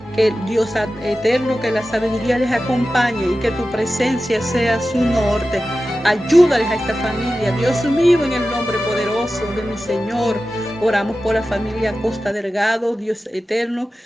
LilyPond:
<<
  \new Staff \with { instrumentName = "Violin section" } { \time 4/4 \key f \lydian \tempo 4 = 98 gis''16 b''16 gis''16 b''16 gis''16 b''16 gis''16 b''16 a''16 c'''16 a''16 c'''16 a''16 c'''16 a''16 c'''16 | e'''16 c'''16 e'''16 c'''16 e'''16 c'''16 e'''16 c'''16 a''16 c'''16 a''16 c'''16 a''16 c'''16 a''16 c'''16 | \key g \major e'''16 c'''16 e'''16 c'''16 e'''16 c'''16 e'''16 c'''16 e'''16 c'''16 e'''16 c'''16 e'''16 c'''16 e'''16 c'''16 | b''16 d'''16 b''16 d'''16 b''16 d'''16 b''16 d'''16 b''16 d'''16 b''16 d'''16 b''16 d'''16 b''16 d'''16 |
a''4 a''4 a''4 a''4 | }
  \new Staff \with { instrumentName = "Violin section" } { \time 4/4 \key f \lydian gis'8 a'8 b'8 e''8 d''16 c''16 d''8 e''8 c''8 | d''16 c''16 b'8 a'8 g'8 a'4 b'8 c''8 | \key g \major e''4 g''8 fis''8 e''8 a''8 g''8 fis''8 | e''4 d''2. |
c''8 b'8 a'16 d''16 c''8 b'16 a'16 g'8 a'16 b'16 c''8 | }
  \new Staff \with { instrumentName = "Viola section" } { \time 4/4 \key f \lydian << { e'16 gis'16 e'16 gis'16 e'16 gis'16 e'16 gis'16 e'16 c'16 e'16 c'16 e'16 c'16 e'16 c'16 | e'16 g'16 e'16 g'16 e'16 g'16 e'16 g'16 f'16 a'16 f'16 a'16 f'16 a'16 f'16 a'16 | \key g \major g'16 e'16 g'16 e'16 g'16 e'16 g'16 e'16 g'16 e'16 g'16 e'16 g'16 e'16 g'16 e'16 | g'16 b'16 g'16 b'16 g'16 b'16 g'16 b'16 g'16 b'16 g'16 b'16 g'16 b'16 g'16 b'16 |
e'4 e'4 e'4 e'8 fis'8 | } \\ { gis16 b16 gis16 b16 gis16 b16 gis16 b16 c'16 a16 c'16 a16 c'16 a16 c'16 a16 | e16 g16 e16 g16 e16 g16 e16 g16 c'16 a16 c'16 a16 c'16 a16 c'16 a16 | e16 g16 e16 g16 e16 g16 e16 g16 e16 g16 e16 g16 e16 g16 e16 g16 | b16 g16 b16 g16 b16 g16 b16 g16 b16 g16 b16 g16 b16 g16 b16 g16 |
a4 a4 a4 a4 | } >> }
  \new Staff \with { instrumentName = "Cello section" } { \clef bass \time 4/4 \key f \lydian gis,4 gis,4 a,4 a,4 | c4 c4 f,4 f,4 | \key g \major c4 c4 c4 c4 | b,4 b,4 b,4 b,4 |
a,2 c2 | }
  \new Staff \with { instrumentName = "Double bass section" } { \clef bass \time 4/4 \key f \lydian gis,,4 gis,,4 a,,4 a,,4 | c,4 c,4 f,,4 f,,4 | \key g \major c,4 c,4 c,4 c,4 | b,,4 b,,4 b,,4 b,,4 |
a,,2 c,2 | }
>>